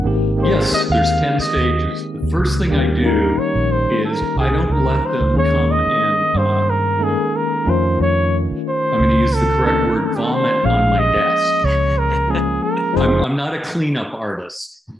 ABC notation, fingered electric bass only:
X:1
M:4/4
L:1/16
Q:"Swing 16ths" 1/4=91
K:Ebmix
V:1 name="Fingered electric bass" clef=bass
A,,,4 z E,,2 z2 E,,2 z2 E,, D,,2 | E,,4 z B,,,2 z3 C,,2 D,,2 z D,, | E,,3 z3 G,,4- G,, z3 F,,2 | F,,3 z3 D,,6 z4 |
B,,,3 z3 D,,6 z2 F,,,2 |]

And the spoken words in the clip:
Yes, there's 10 stages. The first thing I do is I don't let them come and uh, I'm going to use the correct word vomit on my desk. I'm, I'm not a cleanup artist.